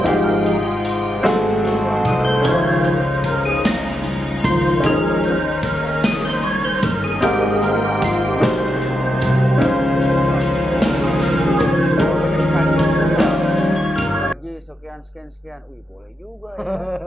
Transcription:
Already playing: C5 G5
0.03 G#1 G#2 F3 G#3 D#4 F4 G4 G#4, kick, closed hi-hat
0.24 A#4
0.44 G#4, closed hi-hat
0.65 F4
0.85 closed hi-hat
1.23 G#1 G#2 F#3 A3 C4 F#4 G#4 A4 C5, snare, closed hi-hat
1.63 F#4, snare, closed hi-hat
2.05 C2 G#4, kick, closed hi-hat
2.25 C5
2.42 C#2 C#3 D#3 F3 G#3 C#4 D#4 C5 C#5, kick, closed hi-hat
2.47 F4 C5
2.85 C5, closed hi-hat
3.24 A#4, kick, closed hi-hat
3.45 G#4
3.65 D#4, snare, closed hi-hat
4.04 closed hi-hat
4.44 C#2 D#3 F3 F4 C5, kick, closed hi-hat
4.80 D#2 D#3 A#3 C#4 D#4, kick, closed hi-hat
4.84 F3 G#3 C#4 G#4 A#4
5.24 C5, closed hi-hat
5.63 A#4, kick, closed hi-hat
6.04 G#4, snare, closed hi-hat
6.25 C5
6.42 C#5, closed hi-hat
6.65 C5
6.83 G1 A#4, kick, closed hi-hat
7.04 G#4
7.21 G#1 G#2 G#3 A#3 C4 G4 G#4 A#4 G5, kick, closed hi-hat
7.42 G#4
7.63 A#4, closed hi-hat
7.84 G4
8.02 F4, kick, closed hi-hat
8.24 G4
8.40 C2 C3 F#3 D#4 F#4 G#4 C5, snare, closed hi-hat
8.44 A#3 C4 C5
8.82 closed hi-hat
9.22 C2, kick, closed hi-hat
9.58 C#2 C#3 D#3 F3 C#4 D#4, kick, closed hi-hat
9.62 F3 C#4 F4 C5
10.02 closed hi-hat
10.41 closed hi-hat
10.81 A#4, snare, closed hi-hat
11.00 G#4
11.20 A#4, snare, closed hi-hat
11.40 G#4
11.58 C#2 C#5, kick, closed hi-hat
11.78 C5
11.98 D#2 D#3 F3 G#3 A#3 C#4 D#4 G#4 A#4, kick, closed hi-hat
12.18 G#4
12.36 A#4, closed hi-hat
12.58 A#4
12.78 C#5, kick, closed hi-hat
12.97 C5
13.17 D#2 D#3 F3 G3 D#4 F4 G4 A#4 C#5, snare, closed hi-hat
13.21 C#4
13.37 C5
13.56 C#5, closed hi-hat
13.76 C#5
13.96 G1 A#4, kick, closed hi-hat
14.14 C#5

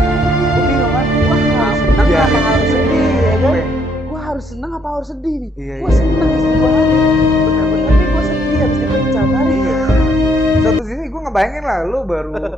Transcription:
Already playing: D2 A2 A3 D4 F4 A4 F5
0.22 F4 D5, taiko low-mid
0.55 D4 A4, taiko low-mid
0.88 D2 D4 F4 D5
1.21 D4 A4, taiko low-mid
1.55 F4 D5
1.88 F2 C3 A3 C4 D4 F4 A4 D5, taiko
2.21 F4 C5, taiko low-mid
2.55 C4 A4, taiko low-mid
2.88 F2 C4 F4 C5
3.21 C4 A4, taiko low-mid
3.54 F4 C5
5.87 C2 C3 G3 D#4 C5 D#5, taiko, tam-tam
6.22 C2 C3 G4
6.55 C2 C3 D#4, taiko low-mid
6.88 C2 C3 C5
7.22 taiko low-mid
7.87 C2 C3 D4 C5 D5, taiko
8.22 C2 C3 G4
8.55 C2 C3 D#4, taiko low-mid
8.88 C2 C3 C4 C5
9.22 taiko low-mid
9.88 C2 C3 G3 D#4 C5 D#5, taiko
10.22 C2 C3 G4
10.55 C2 C3 D#4, taiko low-mid

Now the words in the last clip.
tuh gua bingung kan gua harus seneng apa itu, harus Peng, sedih ya kan Peng. gua harus seneng apa harus sedih nih Iya, gua iya, seneng istri gua hamil Hmm, benar-benar. tapi gua sedih habis dipecat hari Iya. Satu sisi gue ngebayangin lah, lu baru